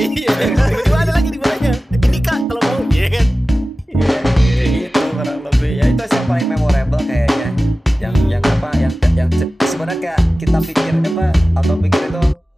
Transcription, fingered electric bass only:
0, 0, Header, 1, 3, 480
1, 0, Start_track
1, 0, Tempo, 583090
1, 1671, Time_signature, 4, 2, 24, 8
1, 10157, End_track
2, 0, Start_track
2, 0, Title_t, "Fingered electric bass"
2, 0, Program_c, 0, 33
2, 472, Note_on_c, 0, 33, 88
2, 580, Note_off_c, 0, 33, 0
2, 710, Note_on_c, 0, 33, 95
2, 904, Note_off_c, 0, 33, 0
2, 1333, Note_on_c, 0, 35, 82
2, 1415, Note_off_c, 0, 35, 0
2, 1570, Note_on_c, 0, 34, 72
2, 1654, Note_off_c, 0, 34, 0
2, 1672, Note_on_c, 0, 35, 95
2, 1866, Note_off_c, 0, 35, 0
2, 2394, Note_on_c, 0, 30, 80
2, 2587, Note_off_c, 0, 30, 0
2, 2634, Note_on_c, 0, 35, 93
2, 2828, Note_off_c, 0, 35, 0
2, 3246, Note_on_c, 0, 30, 94
2, 3332, Note_off_c, 0, 30, 0
2, 3491, Note_on_c, 0, 34, 69
2, 3575, Note_off_c, 0, 34, 0
2, 3593, Note_on_c, 0, 35, 90
2, 3896, Note_off_c, 0, 35, 0
2, 4550, Note_on_c, 0, 35, 100
2, 4659, Note_off_c, 0, 35, 0
2, 4794, Note_on_c, 0, 47, 97
2, 4902, Note_off_c, 0, 47, 0
2, 5165, Note_on_c, 0, 47, 90
2, 5251, Note_off_c, 0, 47, 0
2, 5401, Note_on_c, 0, 34, 78
2, 5489, Note_off_c, 0, 34, 0
2, 5647, Note_on_c, 0, 35, 92
2, 5732, Note_off_c, 0, 35, 0
2, 5885, Note_on_c, 0, 37, 89
2, 5970, Note_off_c, 0, 37, 0
2, 6231, Note_on_c, 0, 33, 99
2, 6340, Note_off_c, 0, 33, 0
2, 6710, Note_on_c, 0, 30, 87
2, 6905, Note_off_c, 0, 30, 0
2, 6951, Note_on_c, 0, 33, 102
2, 7060, Note_off_c, 0, 33, 0
2, 7191, Note_on_c, 0, 39, 99
2, 7299, Note_off_c, 0, 39, 0
2, 7432, Note_on_c, 0, 40, 95
2, 7734, Note_off_c, 0, 40, 0
2, 8382, Note_on_c, 0, 40, 110
2, 8494, Note_off_c, 0, 40, 0
2, 8619, Note_on_c, 0, 52, 98
2, 8732, Note_off_c, 0, 52, 0
2, 8989, Note_on_c, 0, 52, 105
2, 9080, Note_off_c, 0, 52, 0
2, 9231, Note_on_c, 0, 39, 78
2, 9322, Note_off_c, 0, 39, 0
2, 9343, Note_on_c, 0, 40, 100
2, 9648, Note_off_c, 0, 40, 0
2, 9717, Note_on_c, 0, 42, 82
2, 9805, Note_off_c, 0, 42, 0
2, 10066, Note_on_c, 0, 38, 90
2, 10157, Note_off_c, 0, 38, 0
2, 10157, End_track
3, 0, Start_track
3, 0, Title_t, "Muted fingered electric bass strokes"
3, 130, Note_on_c, 9, 29, 47
3, 212, Note_off_c, 9, 29, 0
3, 370, Note_on_c, 9, 29, 47
3, 452, Note_off_c, 9, 29, 0
3, 1195, Note_on_c, 9, 29, 46
3, 1278, Note_off_c, 9, 29, 0
3, 2052, Note_on_c, 9, 29, 43
3, 2135, Note_off_c, 9, 29, 0
3, 2288, Note_on_c, 9, 29, 45
3, 2370, Note_off_c, 9, 29, 0
3, 3117, Note_on_c, 9, 29, 42
3, 3199, Note_off_c, 9, 29, 0
3, 6131, Note_on_c, 9, 29, 48
3, 6213, Note_off_c, 9, 29, 0
3, 6606, Note_on_c, 9, 29, 50
3, 6688, Note_off_c, 9, 29, 0
3, 9960, Note_on_c, 9, 29, 49
3, 10042, Note_off_c, 9, 29, 0
3, 10157, End_track
0, 0, End_of_file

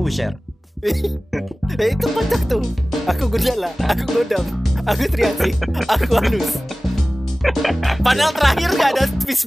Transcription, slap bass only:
0, 0, Header, 1, 3, 480
1, 0, Start_track
1, 0, Tempo, 578035
1, 33, Time_signature, 4, 2, 24, 8
1, 7681, End_track
2, 0, Start_track
2, 0, Title_t, "Slap bass"
2, 0, Program_c, 0, 36
2, 48, Note_on_c, 0, 31, 97
2, 241, Note_off_c, 0, 31, 0
2, 756, Note_on_c, 0, 38, 74
2, 953, Note_off_c, 0, 38, 0
2, 1104, Note_on_c, 0, 43, 94
2, 1206, Note_off_c, 0, 43, 0
2, 1349, Note_on_c, 0, 31, 90
2, 1449, Note_off_c, 0, 31, 0
2, 1480, Note_on_c, 0, 43, 99
2, 1575, Note_off_c, 0, 43, 0
2, 1589, Note_on_c, 0, 31, 89
2, 1689, Note_off_c, 0, 31, 0
2, 1836, Note_on_c, 0, 33, 84
2, 1933, Note_off_c, 0, 33, 0
2, 1950, Note_on_c, 0, 34, 113
2, 2249, Note_off_c, 0, 34, 0
2, 2562, Note_on_c, 0, 38, 103
2, 2656, Note_off_c, 0, 38, 0
2, 2795, Note_on_c, 0, 33, 75
2, 2892, Note_off_c, 0, 33, 0
2, 3150, Note_on_c, 0, 34, 92
2, 3349, Note_off_c, 0, 34, 0
2, 3637, Note_on_c, 0, 33, 89
2, 3752, Note_off_c, 0, 33, 0
2, 3752, Note_on_c, 0, 35, 87
2, 3868, Note_off_c, 0, 35, 0
2, 3868, Note_on_c, 0, 36, 99
2, 4168, Note_off_c, 0, 36, 0
2, 4481, Note_on_c, 0, 38, 93
2, 4576, Note_off_c, 0, 38, 0
2, 4714, Note_on_c, 0, 40, 83
2, 4812, Note_off_c, 0, 40, 0
2, 5080, Note_on_c, 0, 36, 100
2, 5276, Note_off_c, 0, 36, 0
2, 5438, Note_on_c, 0, 48, 86
2, 5535, Note_off_c, 0, 48, 0
2, 5680, Note_on_c, 0, 35, 93
2, 5777, Note_off_c, 0, 35, 0
2, 5794, Note_on_c, 0, 36, 100
2, 6094, Note_off_c, 0, 36, 0
2, 6392, Note_on_c, 0, 40, 95
2, 6493, Note_off_c, 0, 40, 0
2, 6638, Note_on_c, 0, 36, 89
2, 6736, Note_off_c, 0, 36, 0
2, 6998, Note_on_c, 0, 38, 85
2, 7197, Note_off_c, 0, 38, 0
2, 7475, Note_on_c, 0, 36, 83
2, 7576, Note_off_c, 0, 36, 0
2, 7595, Note_on_c, 0, 35, 89
2, 7681, Note_off_c, 0, 35, 0
2, 7681, End_track
3, 0, Start_track
3, 0, Title_t, "Muted slap bass strokes"
3, 402, Note_on_c, 9, 29, 46
3, 485, Note_off_c, 9, 29, 0
3, 639, Note_on_c, 9, 29, 51
3, 722, Note_off_c, 9, 29, 0
3, 2436, Note_on_c, 9, 29, 45
3, 2519, Note_off_c, 9, 29, 0
3, 4359, Note_on_c, 9, 29, 51
3, 4442, Note_off_c, 9, 29, 0
3, 6280, Note_on_c, 9, 29, 42
3, 6364, Note_off_c, 9, 29, 0
3, 7681, End_track
0, 0, End_of_file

